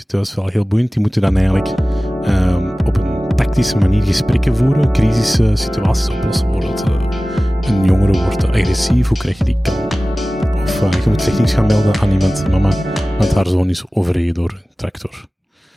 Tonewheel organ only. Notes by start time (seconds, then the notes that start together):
1.52 D3 F#3 A3 C#4 E4
1.78 D3 F#3 A3 C#4 E4
2.03 D3 F#3 A3 C#4 E4
2.79 D3 F#3 A3 C#4 E4
2.92 D3 F#3 A3 C#4 E4
3.56 D3 F#3 A3 C#4 E4
3.81 D3 F#3 A3 C#4 E4
4.06 D3 F#3 A3 C#4 E4
4.70 D3 F#3 A3 C#4 E4
5.59 F3 G3 A3 C4 E4
5.84 F3 G3 A3 C4 E4
6.09 F3 G3 A3 C4 E4
6.86 F3 G3 A3 C4 E4
6.99 F3 G3 A3 C4 E4
7.63 F3 G3 A3 C4 E4
7.88 F3 G3 A3 C4 E4
8.13 F3 G3 A3 C4 E4
8.78 F3 G3 A3 C4 E4
9.66 D3 F#3 A3 C#4 E4
9.91 D3 F#3 A3 C#4 E4
10.16 D3 F#3 A3 C#4 E4
10.93 D3 F#3 A3 C#4 E4
11.06 D3 F#3 A3 C#4 E4
11.69 D3 F#3 A3 C#4 E4
11.95 D3 F#3 A3 C#4 E4
12.20 D3 F#3 A3 C#4 E4
12.84 D3 F#3 A3 C#4 E4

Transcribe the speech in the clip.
Dat was wel heel boeiend. Die moeten dan eigenlijk ehm, op een tactische manier gesprekken voeren, crisissituaties oplossen. Bijvoorbeeld, eh, een jongere wordt agressief, hoe krijg je die kalm? Of eh, je moet slecht nieuws gaan melden aan iemand, mama, want haar zoon is overreden door een tractor.